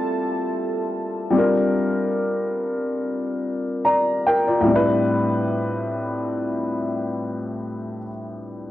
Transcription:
Already playing: G3 C4 E4 F4 A4 E5 A5 C6
1.31 G3 C4 D4
1.36 F4 A#4
3.85 D5 A#5
4.26 A#4 G5
4.47 F4 D5
4.61 A2 G3
4.67 C4 D4
4.73 E4 B4

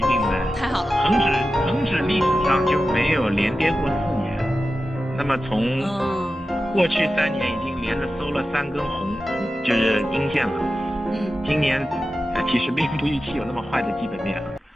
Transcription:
Already playing: C#1 C#2 C#3 C#4 F4
0.02 C5 C6
0.23 C#1 C#2 A#4 A#5
0.69 C#3 C#4 F4
0.90 G#4 G#5
1.12 C#3 C#4 F4 G4 G5
1.34 G#4 G#5
1.54 A#0 A#1 A#4 A#5
1.99 F#3 C#4 F#4
2.21 C5 C6
2.44 F#3 C#4 F#4 C#5 C#6
2.67 C5 C6
2.88 A#0 A#1 A#4 A#5
3.37 G3 C4 E4
3.61 G#4 G#5
3.87 G#1 G#2 G#3 C4 F4 F5
4.39 C1 C2 E4 E5
4.95 G3 C4
5.50 G3 C4
6.00 F2 C5
6.48 F3 G#3 C4 F5
6.95 F3 G#3 C4 D#5
7.18 C#5
7.41 F2 C5
7.86 F3 A#3 C#4 A#4
8.35 F3 A#3 C#4
8.79 E2 C5
9.20 F5
9.27 G3 A#3 C4 E5
9.70 G3 A#3 C4 C#5
9.92 C5
10.04 G#4
10.14 F2 A#4
10.37 G#4
10.47 G4
10.59 F3 G#3 C4 G#4
11.05 F3 G#3 C4
11.48 D#2 D#5
11.80 F5
11.91 F3 A3 C4 A5
12.02 F#5
12.13 F5
12.35 F3 A3 C4 C6
12.80 C#2 A#5
13.27 F3 A#3 C#4
13.73 F3 A#3 C#4 F5
14.19 A#1 C#5

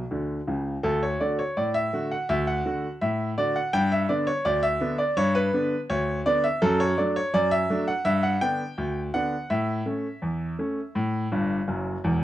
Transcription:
Already playing: A4 C#5
0.11 D2 D3
0.47 C#2 C#3
0.83 D2 A4
1.03 C#5
1.20 D3 A3 F#4 D5
1.39 C#5
1.57 A2 D5
1.74 E5
1.93 D3 A3 F#4
2.11 F#5
2.29 D2 E5
2.47 F#5
2.65 D3 A3 F#4
3.01 A2 E5
3.38 D3 A3 F#4 D5
3.56 F#5
3.73 G2 G5
3.92 E5
4.09 D3 B3 D4 D5
4.27 C#5
4.45 D2 D5
4.63 E5
4.80 D3 B3 D4
4.98 D5
5.17 G2 C#5
5.35 B4
5.53 D3 B3 D4
5.90 D2 C#5
6.26 D3 B3 D4 D5
6.44 E5
6.62 F#2 A4
6.80 C#5
6.98 F#3 A3 D4 D5
7.16 C#5
7.34 F#2 D5
7.51 E5
7.70 F#3 A3 D4
7.88 F#5
8.05 G2 E5
8.23 F#5
8.41 D3 B3 D4 G5
8.78 D2
9.14 D3 B3 D4 F#5
9.50 A2 E5
9.86 A3 C#4
10.22 E2
10.59 A3 C#4
10.95 A2
11.32 G1 G2
11.68 F#1 F#2
12.04 E1 E2

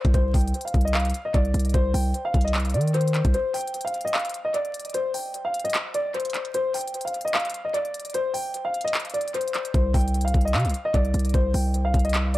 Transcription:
Already playing: C5
0.05 C2, kick, closed hi-hat
0.14 C2 C5, kick, closed hi-hat
0.34 C2 G5, kick, closed hi-hat, open hi-hat
0.41 closed hi-hat
0.48 closed hi-hat
0.54 closed hi-hat
0.61 closed hi-hat
0.65 F5, closed hi-hat
0.74 C2, kick, closed hi-hat
0.81 D#5, closed hi-hat
0.88 closed hi-hat
0.94 F5, clap, closed hi-hat
1.00 closed hi-hat
1.05 closed hi-hat
1.10 closed hi-hat
1.14 closed hi-hat
1.25 D#5
1.34 C2 D5, kick, closed hi-hat
1.45 closed hi-hat
1.54 C2, closed hi-hat
1.60 closed hi-hat
1.65 closed hi-hat
1.69 closed hi-hat
1.74 C2 C5, kick, closed hi-hat
1.94 C2 G5, open hi-hat
2.14 closed hi-hat
2.25 F5
2.34 C2, kick, closed hi-hat
2.41 D#5, closed hi-hat
2.48 closed hi-hat
2.54 clap, closed hi-hat
2.60 closed hi-hat
2.65 closed hi-hat
2.70 closed hi-hat
2.74 D#3 D5, closed hi-hat
2.81 closed hi-hat
2.88 closed hi-hat
2.94 C5, closed hi-hat
3.01 closed hi-hat
3.08 closed hi-hat
3.14 clap, closed hi-hat
3.25 C2, kick, closed hi-hat
3.34 C5, closed hi-hat
3.54 G5, closed hi-hat, open hi-hat
3.61 closed hi-hat
3.67 closed hi-hat
3.74 closed hi-hat
3.81 F5, closed hi-hat
3.88 closed hi-hat
3.94 closed hi-hat
4.01 D#5, closed hi-hat
4.08 closed hi-hat
4.14 F5, clap, closed hi-hat
4.19 closed hi-hat
4.25 closed hi-hat
4.29 closed hi-hat
4.34 closed hi-hat
4.45 D#5
4.54 D5, closed hi-hat
4.65 closed hi-hat
4.74 closed hi-hat
4.80 closed hi-hat
4.85 closed hi-hat
4.90 closed hi-hat
4.94 C5, closed hi-hat
5.14 G5, open hi-hat
5.34 closed hi-hat
5.45 F5
5.54 closed hi-hat
5.60 closed hi-hat
5.64 D#5, closed hi-hat
5.70 closed hi-hat
5.74 clap, closed hi-hat
5.94 D5, closed hi-hat
6.14 C5, closed hi-hat
6.20 closed hi-hat
6.25 closed hi-hat
6.30 closed hi-hat
6.34 clap, closed hi-hat
6.45 closed hi-hat
6.54 C5, closed hi-hat
6.74 G5, closed hi-hat, open hi-hat
6.81 closed hi-hat
6.88 closed hi-hat
6.94 closed hi-hat
7.01 F5, closed hi-hat
7.08 closed hi-hat
7.14 closed hi-hat
7.21 D#5, closed hi-hat
7.28 closed hi-hat
7.34 F5, clap, closed hi-hat
7.40 closed hi-hat
7.45 closed hi-hat
7.50 closed hi-hat
7.54 closed hi-hat
7.65 D#5
7.74 D5, closed hi-hat
7.85 closed hi-hat
7.94 closed hi-hat
8.00 closed hi-hat
8.05 closed hi-hat
8.10 closed hi-hat
8.14 C5, closed hi-hat
8.34 G5, open hi-hat
8.54 closed hi-hat
8.65 F5
8.74 closed hi-hat
8.81 D#5, closed hi-hat
8.88 closed hi-hat
8.94 clap, closed hi-hat
9.00 closed hi-hat
9.05 closed hi-hat
9.10 closed hi-hat
9.14 D5, closed hi-hat
9.21 closed hi-hat
9.28 closed hi-hat
9.34 C5, closed hi-hat
9.41 closed hi-hat
9.48 closed hi-hat
9.54 clap, closed hi-hat
9.65 closed hi-hat
9.74 C2 C5, kick, closed hi-hat
9.94 C2 G5, kick, closed hi-hat, open hi-hat
10.01 closed hi-hat
10.08 closed hi-hat
10.14 closed hi-hat
10.21 F5, closed hi-hat
10.28 closed hi-hat
10.34 C2, kick, closed hi-hat
10.41 closed hi-hat
10.45 D#5, closed hi-hat
10.54 C3 F5, clap, closed hi-hat
10.60 closed hi-hat
10.65 C2, closed hi-hat
10.70 closed hi-hat
10.74 closed hi-hat
10.85 D#5
10.94 C2 D5, kick, closed hi-hat
11.05 closed hi-hat
11.14 C2, closed hi-hat
11.19 closed hi-hat
11.25 closed hi-hat
11.29 closed hi-hat
11.34 C2 C5, kick, closed hi-hat
11.54 C2 G5, open hi-hat
11.74 closed hi-hat
11.85 F5
11.94 C2, kick, closed hi-hat
11.99 closed hi-hat
12.05 D#5, closed hi-hat
12.09 closed hi-hat
12.14 clap, closed hi-hat
12.34 D5, closed hi-hat

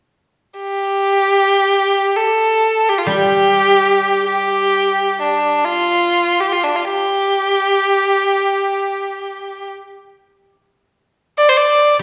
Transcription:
0.59 G4
2.16 A4
2.89 G4
2.98 F4
3.07 G3 G4
4.27 G4
5.21 D4
5.65 F4
6.40 G4
6.52 F4
6.64 D4
6.76 F4
6.85 G4
11.38 D5
11.49 C5
11.56 D5
11.99 G3

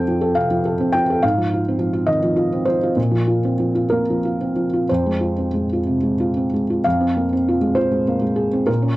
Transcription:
Already playing: F2 F3 C4 A4 G5
0.08 F3
0.21 A4
0.35 C3 F5
0.51 F3
0.65 A4
0.80 C4
0.93 F3 G5
1.10 A4
1.23 G#2 F5
1.38 F3
1.54 F4
1.68 C4
1.79 F3
1.93 F4
2.07 D#3 D#5
2.23 F3
2.36 F4
2.53 C4
2.65 F3 C5
2.83 F4
2.97 A#2
3.11 F3
3.27 F4
3.45 C4
3.60 F3
3.75 F4
3.90 A#3 A#4
4.10 F3
4.25 F4
4.41 C4
4.56 F3
4.73 F4
4.89 F2 C5
5.06 G#3
5.21 F4
5.38 C4
5.54 G#3
5.73 F4
5.87 C3
6.03 G#3
6.20 F4
6.37 C4
6.53 G#3
6.70 F4
6.84 F2 F5
7.01 C4
7.17 A#3
7.33 C4
7.48 F4
7.61 G#3
7.75 F4 C5
7.91 G#3
8.08 A#3
8.22 G#3
8.36 G#4
8.53 C4
8.66 A#2 A#4
8.82 C#4

